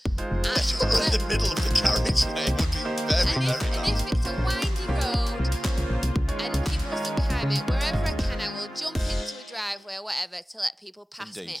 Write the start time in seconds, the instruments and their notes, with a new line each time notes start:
0.05 fm bass F1, supersaw synth D#3 G#3 F4 C5, kick
0.18 grand piano G#3 D#4 F4 C5, closed hi-hat
0.31 fm bass F1
0.44 closed hi-hat
0.56 kick, snare, clap
0.69 closed hi-hat
0.81 fm bass G#1, grand piano G#3 D#4 F4 C5
0.94 closed hi-hat
1.07 kick
1.20 closed hi-hat
1.33 fm bass G#1
1.45 closed hi-hat
1.57 grand piano G#3 D#4 F4 C5, kick, snare, clap
1.71 fm bass A#1, closed hi-hat
1.83 fm bass C2, grand piano A#3 D#4 G4 C5, supersaw synth A#3 G4
1.96 fm bass A#1, closed hi-hat
2.09 fm bass C2, kick
2.21 grand piano A#3 D#4 G4 C5, closed hi-hat
2.47 fm bass C2, closed hi-hat
2.59 fm bass D#2, kick, snare, clap
2.72 closed hi-hat
2.85 grand piano A#3 D#4 G4 C5
2.98 closed hi-hat
3.10 kick
3.23 fm bass C2, closed hi-hat
3.36 fm bass C3
3.49 closed hi-hat
3.61 grand piano A#3 D#4 G4 C5, kick, snare, clap
3.74 closed hi-hat
3.87 fm bass G#1
3.99 closed hi-hat
4.12 fm bass A#1, supersaw synth C#3 A#3 F4, kick
4.25 grand piano A#3 C#4 F4 C5, closed hi-hat
4.38 fm bass A#1
4.50 closed hi-hat
4.63 kick, snare, clap
4.76 closed hi-hat
4.88 fm bass C2, grand piano A#3 C#4 F4 G4
5.01 closed hi-hat
5.14 kick
5.27 closed hi-hat
5.39 fm bass C2
5.52 closed hi-hat
5.64 grand piano A#3 C#4 F4 C5, kick, snare, clap
5.78 fm bass C#2, closed hi-hat
5.90 fm bass A#1
6.03 fm bass C2, closed hi-hat
6.15 fm bass C#2, supersaw synth D#3 G#3 C#4, kick
6.28 grand piano G#3 D#4 F4 C#5, closed hi-hat
6.54 fm bass C#2, closed hi-hat
6.66 fm bass C#2, kick, snare, clap
6.79 closed hi-hat
6.92 grand piano G#3 D#4 F4 C#5 A#5
7.05 closed hi-hat
7.17 grand piano G#5, kick
7.30 fm bass C#2, closed hi-hat
7.43 fm bass C#3
7.56 closed hi-hat
7.68 grand piano G#3 D#4 F4 C#5 F5, kick, high tom
7.81 closed hi-hat
7.93 fm bass G1, grand piano D#5, mid tom
8.06 closed hi-hat, floor tom
8.19 fm bass F1, supersaw synth D#3 G#3 C4 F4, grand piano G#3 D#4 F4 C5, kick, snare
8.95 fm bass F1, grand piano G#3 D#4 F4 C5, kick, crash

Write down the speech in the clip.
Yeah, And don't run in the middle of the carriageway It would be very, if, very bad. and if it's a windy road and people are stuck behind me, wherever I can, I will jump into a driveway or whatever to let people pass me.